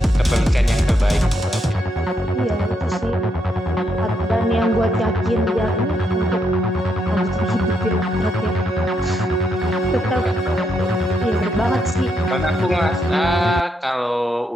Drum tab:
RD |xxxxxxxxxxxxxxxx|----------------|----------------|----------------|
HH |x-oxx-oxx-oxx-ox|----------------|----------------|----------------|
T2 |-o---------o---o|----------------|----------------|----------------|
BD |o---o---o-o-----|----------------|----------------|----------------|

RD |----------------|----------------|----------------|----------------|
HH |----------------|----------------|----------------|----------------|
T2 |----------------|----------------|----------------|----------------|
BD |----------------|----------------|----------------|----------------|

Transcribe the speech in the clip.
keberikan yang terbaik gitu aja. Iya itu sih. Hmm. dan yang buat yakin ini untuk lanjutin hidup ya berat ya. Hidup tetap berat banget tuh iya berat banget sih. Karena aku ngerasa kalau